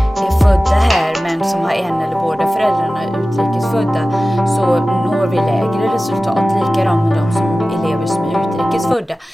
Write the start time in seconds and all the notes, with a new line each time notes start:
Already playing: G3 A3 C4 D4
0.16 G3, shaker
0.30 D2, shaker
0.40 G3, kick, shaker
0.65 D2 C4, shaker
0.80 shaker
0.90 C4, finger snap, shaker
1.15 D4, finger snap, shaker
1.29 shaker
1.40 A#2 G3 D4 G4, crash
1.65 A#3
1.90 C4
2.14 G3
2.39 G3
2.64 C4
2.89 C4
3.14 D4
3.38 G3 F4
3.63 A#3
3.88 C4
4.13 G3
4.38 G3
4.62 C4
4.87 C4
5.12 D4
5.37 A2 F3 G3 E4
5.62 A3
5.87 C4
6.11 G3
6.36 G3
6.61 C4
6.86 C4
7.11 D4
7.35 G3
7.60 A3
7.85 C4
8.10 G3
8.34 G3
8.59 C4
8.84 C4